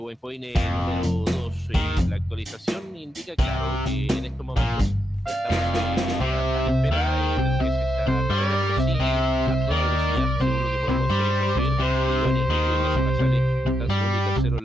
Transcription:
0.55 picked electric bass F1, overdriven electric guitar F2, kick, closed hi-hat
1.03 picked electric bass F1, overdriven electric guitar F2, closed hi-hat
1.26 picked electric bass F1, overdriven electric guitar F2, snare, closed hi-hat
1.74 picked electric bass D#2, overdriven electric guitar D#3, kick, closed hi-hat
1.96 picked electric bass F1, overdriven electric guitar F2, kick, closed hi-hat
2.45 closed hi-hat
2.67 snare, closed hi-hat
3.15 closed hi-hat
3.39 picked electric bass C2, overdriven electric guitar C3, kick, closed hi-hat
3.86 picked electric bass C2, overdriven electric guitar C3, closed hi-hat
4.09 picked electric bass C2, overdriven electric guitar C3, snare, closed hi-hat
4.57 picked electric bass A#1, overdriven electric guitar A#2, kick, closed hi-hat
4.79 picked electric bass G1, overdriven electric guitar G2, kick, closed hi-hat
5.26 lead electric guitar D5, harmonica F5, closed hi-hat
5.50 picked electric bass F1, overdriven electric guitar F2, snare
5.74 snare
5.97 snare
6.08 snare
6.20 picked electric bass C2, overdriven electric guitar C3, harmonica G4 C5 E5, lead electric guitar C5
6.66 picked electric bass C2, overdriven electric guitar C3
6.89 picked electric bass D#2, overdriven electric guitar D#3, lead electric guitar C5, harmonica G5
7.37 picked electric bass C2, overdriven electric guitar C3
7.60 picked electric bass C2, overdriven electric guitar C3, lead electric guitar C5, harmonica E5
8.07 picked electric bass C2, overdriven electric guitar C3, lead electric guitar A4, harmonica C5
8.30 picked electric bass G2, overdriven electric guitar G3, lead electric guitar A4, harmonica C#5
8.49 lead electric guitar A#4, harmonica D5
8.77 picked electric bass C2, overdriven electric guitar C3, lead electric guitar C5, harmonica E5
8.94 lead electric guitar A#4, harmonica D#5
8.99 picked electric bass C2, overdriven electric guitar C3, lead electric guitar C5
9.03 harmonica E5
9.47 picked electric bass C2, overdriven electric guitar C3
9.70 picked electric bass D#2, overdriven electric guitar D#3, lead electric guitar A#4, harmonica D5
10.17 picked electric bass C2, overdriven electric guitar C3
10.40 picked electric bass C2, overdriven electric guitar C3, lead electric guitar G4, harmonica C5
10.88 picked electric bass C2, overdriven electric guitar C3, harmonica E4 G4 C5, lead electric guitar G4
11.10 picked electric bass G2, overdriven electric guitar G3
11.55 picked electric bass C2, overdriven electric guitar C3, lead electric guitar A#4, harmonica D5
11.78 picked electric bass C2, overdriven electric guitar C3, lead electric guitar G4
11.83 harmonica C5
12.25 picked electric bass C2, overdriven electric guitar C3
12.48 picked electric bass D#2, overdriven electric guitar D#3
12.95 picked electric bass C2, overdriven electric guitar C3
13.19 picked electric bass C2, overdriven electric guitar C3
13.65 picked electric bass C2, overdriven electric guitar C3
13.88 picked electric bass G2, overdriven electric guitar G3
14.36 picked electric bass C2, overdriven electric guitar C3

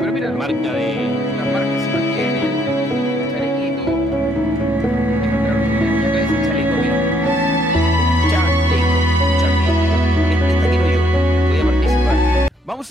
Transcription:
Already playing: string quartet C#4
0.00 string quartet C#3, felt piano E4
0.24 felt piano B3
0.40 string quartet E4
0.48 string quartet G#3, felt piano D#4
0.73 felt piano C#4
0.97 felt piano B3
1.45 felt piano C#4
1.93 felt piano E4
2.18 felt piano B3
2.42 felt piano D#4
2.66 felt piano C#4
2.91 felt piano B3
3.39 felt piano C#4
3.87 string quartet C#2, felt piano E4
4.08 string quartet B3 C#4, felt piano C#4
4.13 string quartet A2 E3
4.36 felt piano D#4
4.60 felt piano C#4
4.84 felt piano B3
5.32 felt piano C#4
5.81 felt piano E4
6.05 felt piano C#4
6.29 felt piano D#4
6.53 felt piano C#4
6.77 felt piano B3
7.26 felt piano C#4, violin section A5
7.74 sub bass E2, felt piano E4, violin section B5
7.99 felt piano B3
8.22 felt piano D#4, violin section C#6
8.33 string quartet G#3
8.47 felt piano C#4
8.56 string quartet F#4
8.70 felt piano B3, violin section B5
9.20 felt piano C#4
9.67 felt piano E4, violin section E5
9.92 felt piano B3
10.16 felt piano D#4
10.40 felt piano C#4
10.65 felt piano B3
11.13 felt piano C#4
11.62 sub bass B1, felt piano D#4
11.72 string quartet C#5
11.86 felt piano B3, violin section G#5
12.10 felt piano D#4, violin section A5
12.20 string quartet D#5
12.35 felt piano C#4

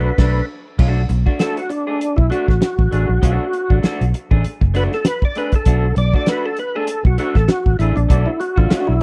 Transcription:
Already playing: clean electric guitar F#4, tonewheel organ B4
0.18 fingered electric bass B1, clean electric guitar A3 D4, kick, snare, crash
0.79 fingered electric bass B1, clean electric guitar A3 D4 F#4, kick, crash
1.09 fingered electric bass B1, muted clean electric guitar stroke, closed hi-hat
1.26 clean electric guitar A3 D4 F#4, kick
1.39 clean electric guitar A3 D4 F#4, tonewheel organ A4, snare, closed hi-hat
1.57 tonewheel organ F#4, closed hi-hat
1.70 tonewheel organ D4, muted clean electric guitar stroke, closed hi-hat
1.87 clean electric guitar A3 D4 G#4
2.01 closed hi-hat
2.16 fingered electric bass B1, tonewheel organ E4, muted clean electric guitar stroke, kick
2.30 clean electric guitar A3 D4 F#4, tonewheel organ F#4, closed hi-hat
2.48 fingered electric bass A1, muted clean electric guitar stroke, kick, snare
2.61 muted clean electric guitar stroke, snare, closed hi-hat
2.79 fingered electric bass A1, kick
2.91 fingered electric bass A1, clean electric guitar A3 D4 G#4, closed hi-hat
3.09 fingered electric bass A#1, muted clean electric guitar stroke
3.22 fingered electric bass B1, clean electric guitar A3 D4 F#4, kick, closed hi-hat
3.53 muted clean electric guitar stroke, closed hi-hat
3.70 fingered electric bass A1, clean electric guitar A3 D4 F#4, kick
3.83 clean electric guitar A3 D4 F#4, muted fingered electric bass stroke, snare, closed hi-hat
4.01 fingered electric bass B1, closed hi-hat
4.14 muted clean electric guitar stroke, closed hi-hat
4.31 fingered electric bass A1, clean electric guitar A3 D4 G#4, kick
4.44 muted fingered electric bass stroke, closed hi-hat
4.61 fingered electric bass F#1, muted clean electric guitar stroke, kick
4.74 clean electric guitar A3 D4 F#4, tonewheel organ B4, closed hi-hat
4.92 tonewheel organ A4, muted clean electric guitar stroke, snare
5.05 tonewheel organ B4, muted clean electric guitar stroke, snare, closed hi-hat
5.22 tonewheel organ D5, kick
5.35 clean electric guitar A3 D4 G#4, tonewheel organ B4, closed hi-hat
5.52 tonewheel organ A4, muted clean electric guitar stroke, kick, closed hi-hat
5.65 fingered electric bass B1, clean electric guitar A3 D4 F#4, kick, closed hi-hat
5.96 fingered electric bass B1, tonewheel organ D5, muted clean electric guitar stroke, closed hi-hat
6.14 clean electric guitar A3 D4 F#4, tonewheel organ D5, kick
6.26 clean electric guitar A3 D4 F#4, tonewheel organ B4, snare, closed hi-hat
6.46 tonewheel organ A4
6.57 tonewheel organ B4, muted clean electric guitar stroke, closed hi-hat
6.75 clean electric guitar A3 D4 G#4, tonewheel organ A4
6.87 closed hi-hat
7.05 fingered electric bass B1, tonewheel organ F#4, muted clean electric guitar stroke, kick
7.18 clean electric guitar A3 D4 F#4, tonewheel organ F#4, closed hi-hat
7.35 fingered electric bass A1, tonewheel organ A4, muted clean electric guitar stroke, kick, snare
7.48 tonewheel organ F#4, muted clean electric guitar stroke, snare, closed hi-hat
7.66 fingered electric bass A1, kick
7.79 fingered electric bass A1, clean electric guitar A3 D4 G#4, tonewheel organ E4, closed hi-hat
7.96 fingered electric bass A#1, tonewheel organ D4, muted clean electric guitar stroke, closed hi-hat
8.09 fingered electric bass B1, clean electric guitar A3 D4 F#4, kick, closed hi-hat
8.26 tonewheel organ E4
8.40 tonewheel organ F#4, muted clean electric guitar stroke, closed hi-hat
8.56 fingered electric bass A1, clean electric guitar A3 D4 F#4, tonewheel organ F4, kick
8.69 clean electric guitar A3 D4 F#4, tonewheel organ F#4, muted fingered electric bass stroke, snare, closed hi-hat
8.87 fingered electric bass B1, tonewheel organ E4

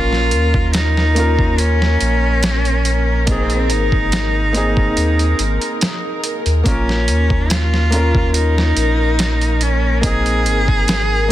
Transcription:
Already playing: sub bass A#1, felt piano A#3 C#4 F4 A#4, cello F4, string machine A#4
0.13 snare
0.31 sub bass D#2, closed hi-hat
0.54 kick
0.73 cello D#4, snare, closed hi-hat
0.97 snare
1.15 felt piano A#3 C#4 F4, closed hi-hat
1.19 felt piano A#4
1.39 kick
1.58 cello C#4, closed hi-hat
1.82 snare
2.01 sub bass A#1, closed hi-hat
2.43 snare, closed hi-hat
2.65 closed hi-hat
2.85 closed hi-hat
3.26 felt piano A#3 C4 D#4, cello C4, kick, closed hi-hat
3.31 felt piano G#4
3.50 closed hi-hat
3.70 sub bass G#1, cello D#4, closed hi-hat
3.92 kick
4.12 snare, closed hi-hat
4.53 felt piano A#3 C4 D#4, closed hi-hat
4.57 felt piano G#4
4.77 kick
4.97 sub bass D#2, closed hi-hat
5.19 closed hi-hat
5.39 sub bass G#1, closed hi-hat
5.61 closed hi-hat
5.81 snare, closed hi-hat
6.24 closed hi-hat
6.46 sub bass D#2, closed hi-hat
6.64 sub bass A#1, felt piano A#3 C#4 F4, cello C#4, string machine A#4, kick, closed hi-hat
6.68 felt piano A#4
6.89 snare
7.08 sub bass D#2, closed hi-hat
7.30 kick
7.50 cello F4, snare, closed hi-hat
7.74 snare
7.90 felt piano A#3 C#4 F4, closed hi-hat
7.95 felt piano A#4
8.15 kick
8.34 cello D#4, closed hi-hat
8.58 snare
8.77 sub bass A#1, closed hi-hat
9.19 snare, closed hi-hat
9.41 closed hi-hat
9.61 cello C#4, closed hi-hat
10.01 felt piano A#3 C4 D#4, cello G#4, kick, closed hi-hat
10.06 felt piano G#4
10.26 closed hi-hat
10.46 sub bass G#1, closed hi-hat
10.68 kick
10.88 snare, closed hi-hat
11.28 felt piano A#3

